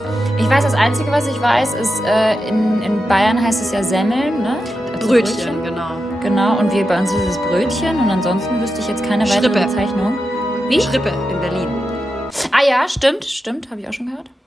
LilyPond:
<<
  \new Staff \with { instrumentName = "Violin section" } { \time 4/4 \key e \lydian \tempo 4 = 78 b''4 cis'''4 b''4 fis''4 | e''4. gis''8 e''4 r4 | gis''4 b''4 ais''4 g''4 | gis''4 b''4 ais''4 e''4 | }
  \new Staff \with { instrumentName = "Violin section" } { \time 4/4 \key e \lydian << { b'4 b'8 cis''4. dis''4~ | dis''4 e''2. | b'2 dis''4 dis''4 | b'8 b'4. ais'4 gis'4 | } \\ { gis'2 b'4 ais'4 | gis'4 gis'2. | gis'2 g'4 ais'8 b'8~ | b'4 b'4 cis''2 | } >> }
  \new Staff \with { instrumentName = "Grand piano" } { \time 4/4 \key e \lydian gis,16 b'16 dis'16 gis'16 dis'16 b'16 dis'16 b'16 dis16 b'16 dis'16 gis'16 dis'16 b'16 dis'16 b'16 | e,16 b'16 e'16 gis'16 e'16 b'16 e'16 b'16 b,16 b'16 e'16 gis'16 e'16 b'16 e'16 b'16 | e,16 b'16 d'16 b'16 d'16 b'16 d'16 b'16 dis,16 g'16 dis'16 dis''16 dis'16 g'16 dis'16 g'16 | e,16 gis'16 gis16 b'16 gis'16 b'16 gis'16 b'16 cis,16 gis'16 e'16 ais'16 e'16 gis'16 e'16 gis'16 | }
  \new Staff \with { instrumentName = "Viola section" } { \time 4/4 \key e \lydian << { dis'8 cis'8 dis'4 dis'8 dis'4. | e'4 cis'4 b8 e'4. | cis'4 b4 dis'8 g'8 dis'4 | cis'4 b8 dis'8 e'8 fis'8 e'4 | } \\ { b4 ais4 gis4 b8 ais8 | b8 cis'8 b8 ais8 gis4 cis'8 b8 | b8 ais8 gis8 fis8 g2 | gis2. ais8 gis8 | } >> }
  \new Staff \with { instrumentName = "Cello section" } { \clef bass \time 4/4 \key e \lydian gis,2. fis,4 | e,1 | e,2 dis,2 | e,4 dis,4 cis,2 | }
>>